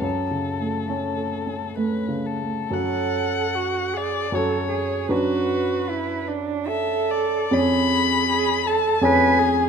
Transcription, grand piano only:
\new Staff \with { instrumentName = "Grand piano" } { \time 3/4 \key fis \minor \tempo 4 = 76 \tuplet 3/2 { fis,8 cis8 a8 cis'8 a'8 cis'8 a8 cis8 a8 } | <fis, cis' fis' a'>2 <fis, cis' fis' a'>4 | <fis, d' fis' b'>2. | <eis, cis' gis' cis''>2 <eis, cis' gis' cis''>4 | }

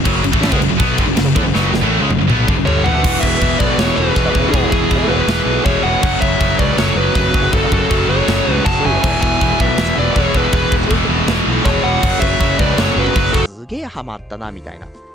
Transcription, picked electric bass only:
\new Staff \with { instrumentName = "Picked electric bass" } { \clef bass \time 4/4 \key e \mixolydian \tempo 4 = 160 fis,,8 fis,,16 a,,8 cis,16 fis,,16 fis,,16 b,,8 g,,16 fis,,16 fis,,8 e,16 fis,,16 | fis,,8 fis,,16 a,,8 cis,16 fis,,16 fis,,16 b,,8 g,,16 fis,,16 g,,8 a,,16 d,16 | e,,8 e,,8 e,,8 b,,8 e,,8 e,,8 e,,8 e,,8 | e,,8 e,,8 e,,8 e,,8 e,,8 b,,8 e,,8 e,,8 |
fis,,8 fis,,8 fis,,8 cis,8 fis,,8 fis,,8 fis,,8 fis,,8 | fis,,8 fis,,8 fis,,8 fis,,8 fis,,8 cis,8 fis,,8 fis,,8 | e,,8 e,,8 e,,8 b,,8 e,,8 e,,8 e,,8 e,,8 | e,,8 e,,8 e,,8 e,,8 e,,8 b,,8 e,,8 e,,8 |
fis,,8 fis,,8 fis,,8 cis,8 fis,,8 fis,,8 fis,,8 fis,,8 | }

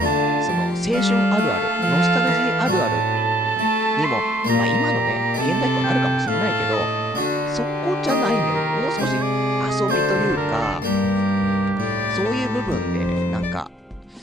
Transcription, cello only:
\new Staff \with { instrumentName = "Cello" } { \clef bass \time 3/4 \key d \minor \tempo 4 = 66 d8 f8 g8 a8 f8 e8 | \key g \minor a,4 a4 bes,4 | c4 a,4 d4 | ees4 c4 d4 |
g,4 a,4 f,4 | }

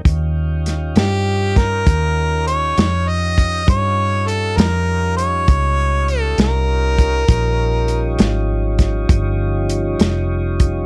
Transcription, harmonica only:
\new Staff \with { instrumentName = "Harmonica" } { \time 12/8 \key ees \mixolydian \tempo 4. = 66 r4. g'4 bes'4. des''4 ees''4 | des''4 a'8 bes'4 des''4. a'8 bes'4.~ | bes'4. r1 r8 | }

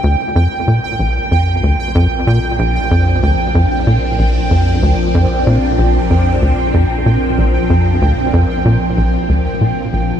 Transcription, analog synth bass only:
\new Staff \with { instrumentName = "Analog synth bass" } { \clef bass \time 4/4 \key bes \major \tempo 4 = 94 d,8 f,8 bes,8 bes,,8 f,8 d,8 f,8 bes,8 | bes,,8 f,8 d,8 f,8 bes,8 bes,,8 f,8 d,8 | f,8 bes,8 bes,,8 f,8 d,8 f,8 bes,8 bes,,8 | f,8 d,8 f,8 bes,8 bes,,8 d,8 bes,8 bes,,8 | }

